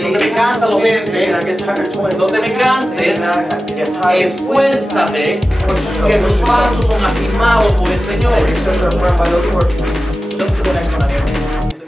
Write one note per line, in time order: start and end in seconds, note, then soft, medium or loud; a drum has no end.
0.00 0.09 G#3 medium
0.00 5.38 D#4 medium
0.00 5.38 A#4 medium
0.00 5.38 D#5 medium
0.00 5.39 F#5 medium
0.00 closed hi-hat medium
0.19 0.30 D#4 loud
0.19 closed hi-hat medium
0.36 0.44 G#3 loud
0.36 closed hi-hat medium
0.45 closed hi-hat soft
0.54 0.61 G#3 medium
0.54 closed hi-hat medium
0.71 0.82 D#4 loud
0.71 closed hi-hat medium
0.80 closed hi-hat soft
0.89 0.96 G#3 loud
0.89 closed hi-hat medium
0.98 closed hi-hat soft
1.06 1.13 G#3 loud
1.06 closed hi-hat medium
1.15 closed hi-hat soft
1.24 1.34 D#4 loud
1.24 closed hi-hat medium
1.41 1.48 G#3 medium
1.41 closed hi-hat medium
1.59 1.66 G#3 loud
1.59 closed hi-hat medium
1.76 1.87 D#4 loud
1.76 closed hi-hat medium
1.85 closed hi-hat soft
1.94 2.01 G#3 medium
1.94 closed hi-hat medium
2.11 2.18 G#3 medium
2.11 closed hi-hat medium
2.20 closed hi-hat soft
2.28 2.39 D#4 loud
2.28 closed hi-hat medium
2.37 closed hi-hat soft
2.46 2.53 G#3 loud
2.46 closed hi-hat medium
2.55 closed hi-hat soft
2.63 2.70 G#3 loud
2.63 closed hi-hat medium
2.81 2.91 D#4 loud
2.81 closed hi-hat medium
2.98 3.05 G#3 loud
2.98 closed hi-hat medium
3.16 3.23 G#3 loud
3.16 closed hi-hat medium
3.24 closed hi-hat soft
3.33 3.44 D#4 loud
3.33 closed hi-hat medium
3.50 3.58 G#3 loud
3.50 closed hi-hat medium
3.59 closed hi-hat soft
3.68 3.75 G#3 loud
3.68 closed hi-hat loud
3.77 closed hi-hat soft
3.85 3.96 D#4 loud
3.85 closed hi-hat medium
3.94 closed hi-hat soft
4.03 4.10 G#3 loud
4.03 closed hi-hat medium
4.20 4.27 G#3 loud
4.20 closed hi-hat medium
4.38 4.48 D#4 loud
4.38 closed hi-hat medium
4.55 4.62 G#3 loud
4.55 closed hi-hat medium
4.64 closed hi-hat soft
4.73 4.80 G#3 medium
4.73 closed hi-hat medium
4.73 swell medium
4.90 5.01 D#4 loud
4.90 closed hi-hat medium
4.99 closed hi-hat soft
5.08 5.15 G#3 loud
5.08 closed hi-hat loud
5.16 closed hi-hat soft
5.25 5.32 G#3 loud
5.25 closed hi-hat medium
5.34 closed hi-hat soft
5.42 6.81 G#1 loud
5.42 10.97 G#3 medium
5.42 11.71 D#4 medium
5.42 8.19 A#4 medium
5.42 10.97 B4 medium
5.42 kick loud
5.42 closed hi-hat medium
5.42 ride medium
5.42 sub drop medium
5.51 snare soft
5.60 kick medium
5.60 closed hi-hat medium
5.60 ride medium
5.69 snare soft
5.69 snare medium
5.77 snare loud
5.77 closed hi-hat medium
5.77 ride medium
5.86 ride soft
5.95 closed hi-hat medium
5.95 ride medium
6.03 closed hi-hat soft
6.12 closed hi-hat medium
6.12 ride medium
6.21 ride soft
6.30 kick loud
6.30 closed hi-hat medium
6.30 ride medium
6.38 closed hi-hat soft
6.38 ride soft
6.47 snare loud
6.47 closed hi-hat loud
6.47 ride medium
6.56 snare soft
6.56 closed hi-hat soft
6.65 snare loud
6.65 snare soft
6.65 closed hi-hat medium
6.65 ride medium
6.73 snare loud
6.73 closed hi-hat soft
6.73 ride medium
6.82 8.20 G#1 loud
6.82 kick loud
6.82 snare loud
6.82 closed hi-hat loud
6.82 ride medium
6.91 snare loud
6.91 snare soft
6.91 ride medium
6.99 closed hi-hat medium
6.99 ride medium
7.08 snare medium
7.17 snare loud
7.17 closed hi-hat medium
7.17 ride medium
7.26 snare soft
7.34 closed hi-hat medium
7.34 ride medium
7.43 snare soft
7.43 closed hi-hat soft
7.52 closed hi-hat medium
7.52 ride medium
7.60 snare medium
7.60 ride soft
7.69 kick loud
7.69 closed hi-hat medium
7.69 ride medium
7.78 closed hi-hat soft
7.78 ride soft
7.86 snare loud
7.86 closed hi-hat loud
7.86 ride medium
7.95 kick medium
7.95 closed hi-hat soft
8.04 closed hi-hat medium
8.04 ride medium
8.13 closed hi-hat soft
8.21 9.60 G#1 medium
8.21 10.98 G#4 medium
8.21 kick loud
8.21 closed hi-hat medium
8.21 ride medium
8.30 snare soft
8.39 kick medium
8.39 closed hi-hat medium
8.39 ride medium
8.48 snare soft
8.48 snare medium
8.56 snare loud
8.56 closed hi-hat medium
8.56 ride medium
8.65 ride soft
8.74 closed hi-hat medium
8.74 ride medium
8.82 closed hi-hat soft
8.91 closed hi-hat medium
8.91 ride medium
9.00 ride soft
9.09 kick loud
9.09 closed hi-hat medium
9.09 ride medium
9.17 closed hi-hat soft
9.17 ride soft
9.26 snare loud
9.26 closed hi-hat medium
9.26 ride medium
9.35 snare soft
9.35 closed hi-hat soft
9.44 snare soft
9.44 closed hi-hat medium
9.44 ride medium
9.52 closed hi-hat soft
9.61 kick loud
9.61 closed hi-hat medium
9.61 ride medium
9.70 snare soft
9.78 10.12 G#1 loud
9.78 closed hi-hat medium
9.78 ride medium
9.87 snare medium
9.96 snare loud
9.96 closed hi-hat medium
9.96 ride medium
10.05 snare soft
10.13 closed hi-hat medium
10.13 ride medium
10.22 snare soft
10.22 closed hi-hat soft
10.31 closed hi-hat medium
10.31 ride medium
10.40 snare medium
10.48 10.99 A#1 loud
10.48 kick loud
10.48 snare loud
10.48 closed hi-hat medium
10.48 ride medium
10.57 snare soft
10.57 closed hi-hat soft
10.66 snare loud
10.66 closed hi-hat medium
10.66 ride medium
10.74 kick medium
10.74 snare loud
10.74 closed hi-hat soft
10.74 ride medium
10.83 snare soft
10.83 closed hi-hat medium
10.92 closed hi-hat soft
10.92 ride medium
11.00 11.71 D#1 loud
11.00 11.71 A#4 medium
11.00 11.71 D#5 medium
11.00 11.71 F#5 medium
11.00 kick loud
11.00 closed hi-hat medium
11.00 ride medium
11.09 snare soft
11.18 kick medium
11.18 closed hi-hat medium
11.18 ride medium
11.27 snare soft
11.27 snare medium
11.35 snare loud
11.35 closed hi-hat medium
11.35 ride medium
11.44 ride soft
11.53 closed hi-hat medium
11.53 ride medium
11.62 closed hi-hat soft